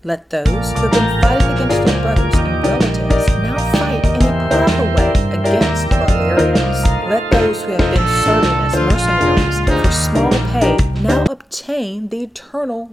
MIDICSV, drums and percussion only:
0, 0, Header, 1, 2, 480
1, 0, Start_track
1, 0, Key_signature, -2, "major"
1, 0, Tempo, 469851
1, 464, Time_signature, 4, 2, 24, 8
1, 11515, End_track
2, 0, Start_track
2, 0, Title_t, "Drums"
2, 468, Note_on_c, 9, 36, 90
2, 469, Note_on_c, 9, 42, 74
2, 570, Note_off_c, 9, 36, 0
2, 571, Note_off_c, 9, 42, 0
2, 779, Note_on_c, 9, 42, 62
2, 881, Note_off_c, 9, 42, 0
2, 945, Note_on_c, 9, 38, 86
2, 949, Note_on_c, 9, 42, 93
2, 1047, Note_off_c, 9, 38, 0
2, 1051, Note_off_c, 9, 42, 0
2, 1252, Note_on_c, 9, 42, 75
2, 1257, Note_on_c, 9, 36, 93
2, 1354, Note_off_c, 9, 42, 0
2, 1359, Note_off_c, 9, 36, 0
2, 1430, Note_on_c, 9, 42, 85
2, 1433, Note_on_c, 9, 36, 106
2, 1532, Note_off_c, 9, 42, 0
2, 1535, Note_off_c, 9, 36, 0
2, 1582, Note_on_c, 9, 38, 28
2, 1685, Note_off_c, 9, 38, 0
2, 1735, Note_on_c, 9, 38, 34
2, 1741, Note_on_c, 9, 42, 72
2, 1837, Note_off_c, 9, 38, 0
2, 1843, Note_off_c, 9, 42, 0
2, 1906, Note_on_c, 9, 38, 102
2, 1914, Note_on_c, 9, 42, 91
2, 2008, Note_off_c, 9, 38, 0
2, 2016, Note_off_c, 9, 42, 0
2, 2211, Note_on_c, 9, 36, 80
2, 2215, Note_on_c, 9, 42, 62
2, 2313, Note_off_c, 9, 36, 0
2, 2317, Note_off_c, 9, 42, 0
2, 2384, Note_on_c, 9, 36, 102
2, 2384, Note_on_c, 9, 42, 73
2, 2486, Note_off_c, 9, 36, 0
2, 2486, Note_off_c, 9, 42, 0
2, 2700, Note_on_c, 9, 42, 64
2, 2802, Note_off_c, 9, 42, 0
2, 2865, Note_on_c, 9, 38, 98
2, 2868, Note_on_c, 9, 42, 78
2, 2967, Note_off_c, 9, 38, 0
2, 2971, Note_off_c, 9, 42, 0
2, 3172, Note_on_c, 9, 42, 73
2, 3174, Note_on_c, 9, 36, 80
2, 3274, Note_off_c, 9, 42, 0
2, 3276, Note_off_c, 9, 36, 0
2, 3346, Note_on_c, 9, 42, 87
2, 3348, Note_on_c, 9, 36, 105
2, 3448, Note_off_c, 9, 42, 0
2, 3450, Note_off_c, 9, 36, 0
2, 3661, Note_on_c, 9, 42, 67
2, 3763, Note_off_c, 9, 42, 0
2, 3817, Note_on_c, 9, 38, 111
2, 3826, Note_on_c, 9, 42, 87
2, 3920, Note_off_c, 9, 38, 0
2, 3928, Note_off_c, 9, 42, 0
2, 4123, Note_on_c, 9, 36, 75
2, 4132, Note_on_c, 9, 42, 61
2, 4226, Note_off_c, 9, 36, 0
2, 4235, Note_off_c, 9, 42, 0
2, 4296, Note_on_c, 9, 36, 95
2, 4296, Note_on_c, 9, 42, 80
2, 4398, Note_off_c, 9, 42, 0
2, 4399, Note_off_c, 9, 36, 0
2, 4609, Note_on_c, 9, 42, 71
2, 4711, Note_off_c, 9, 42, 0
2, 4772, Note_on_c, 9, 38, 102
2, 4776, Note_on_c, 9, 42, 87
2, 4874, Note_off_c, 9, 38, 0
2, 4878, Note_off_c, 9, 42, 0
2, 5078, Note_on_c, 9, 42, 79
2, 5084, Note_on_c, 9, 36, 83
2, 5180, Note_off_c, 9, 42, 0
2, 5186, Note_off_c, 9, 36, 0
2, 5260, Note_on_c, 9, 36, 102
2, 5262, Note_on_c, 9, 42, 76
2, 5362, Note_off_c, 9, 36, 0
2, 5364, Note_off_c, 9, 42, 0
2, 5572, Note_on_c, 9, 42, 65
2, 5674, Note_off_c, 9, 42, 0
2, 5731, Note_on_c, 9, 38, 102
2, 5739, Note_on_c, 9, 42, 94
2, 5833, Note_off_c, 9, 38, 0
2, 5841, Note_off_c, 9, 42, 0
2, 6039, Note_on_c, 9, 36, 83
2, 6047, Note_on_c, 9, 42, 58
2, 6141, Note_off_c, 9, 36, 0
2, 6149, Note_off_c, 9, 42, 0
2, 6214, Note_on_c, 9, 36, 89
2, 6215, Note_on_c, 9, 42, 72
2, 6316, Note_off_c, 9, 36, 0
2, 6317, Note_off_c, 9, 42, 0
2, 6527, Note_on_c, 9, 42, 65
2, 6629, Note_off_c, 9, 42, 0
2, 6695, Note_on_c, 9, 38, 107
2, 6699, Note_on_c, 9, 42, 82
2, 6797, Note_off_c, 9, 38, 0
2, 6801, Note_off_c, 9, 42, 0
2, 6999, Note_on_c, 9, 42, 70
2, 7003, Note_on_c, 9, 36, 83
2, 7101, Note_off_c, 9, 42, 0
2, 7105, Note_off_c, 9, 36, 0
2, 7483, Note_on_c, 9, 36, 102
2, 7484, Note_on_c, 9, 38, 96
2, 7484, Note_on_c, 9, 49, 81
2, 7585, Note_off_c, 9, 36, 0
2, 7586, Note_off_c, 9, 38, 0
2, 7586, Note_off_c, 9, 49, 0
2, 7960, Note_on_c, 9, 38, 98
2, 7960, Note_on_c, 9, 49, 72
2, 7961, Note_on_c, 9, 36, 101
2, 8062, Note_off_c, 9, 38, 0
2, 8062, Note_off_c, 9, 49, 0
2, 8063, Note_off_c, 9, 36, 0
2, 8129, Note_on_c, 9, 36, 103
2, 8130, Note_on_c, 9, 49, 82
2, 8231, Note_off_c, 9, 36, 0
2, 8232, Note_off_c, 9, 49, 0
2, 8433, Note_on_c, 9, 42, 63
2, 8535, Note_off_c, 9, 42, 0
2, 8609, Note_on_c, 9, 38, 108
2, 8612, Note_on_c, 9, 42, 85
2, 8711, Note_off_c, 9, 38, 0
2, 8714, Note_off_c, 9, 42, 0
2, 8917, Note_on_c, 9, 42, 68
2, 9019, Note_off_c, 9, 42, 0
2, 9094, Note_on_c, 9, 42, 79
2, 9097, Note_on_c, 9, 36, 98
2, 9196, Note_off_c, 9, 42, 0
2, 9199, Note_off_c, 9, 36, 0
2, 9249, Note_on_c, 9, 38, 31
2, 9351, Note_off_c, 9, 38, 0
2, 9407, Note_on_c, 9, 42, 70
2, 9509, Note_off_c, 9, 42, 0
2, 9571, Note_on_c, 9, 38, 100
2, 9577, Note_on_c, 9, 36, 90
2, 9579, Note_on_c, 9, 42, 90
2, 9673, Note_off_c, 9, 38, 0
2, 9679, Note_off_c, 9, 36, 0
2, 9681, Note_off_c, 9, 42, 0
2, 9879, Note_on_c, 9, 36, 77
2, 9881, Note_on_c, 9, 42, 69
2, 9981, Note_off_c, 9, 36, 0
2, 9983, Note_off_c, 9, 42, 0
2, 10054, Note_on_c, 9, 42, 74
2, 10056, Note_on_c, 9, 36, 104
2, 10156, Note_off_c, 9, 42, 0
2, 10158, Note_off_c, 9, 36, 0
2, 10373, Note_on_c, 9, 42, 68
2, 10476, Note_off_c, 9, 42, 0
2, 10536, Note_on_c, 9, 38, 100
2, 10540, Note_on_c, 9, 42, 87
2, 10638, Note_off_c, 9, 38, 0
2, 10642, Note_off_c, 9, 42, 0
2, 10842, Note_on_c, 9, 42, 67
2, 10945, Note_off_c, 9, 42, 0
2, 11018, Note_on_c, 9, 42, 89
2, 11025, Note_on_c, 9, 36, 115
2, 11120, Note_off_c, 9, 42, 0
2, 11127, Note_off_c, 9, 36, 0
2, 11181, Note_on_c, 9, 38, 27
2, 11283, Note_off_c, 9, 38, 0
2, 11329, Note_on_c, 9, 38, 29
2, 11334, Note_on_c, 9, 42, 73
2, 11431, Note_off_c, 9, 38, 0
2, 11437, Note_off_c, 9, 42, 0
2, 11515, End_track
0, 0, End_of_file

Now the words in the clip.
Let those who have been fighting against their brothers and relatives now fight in a proper way against the barbarians. Let those who have been serving as mercenaries for small pay now obtain the eternal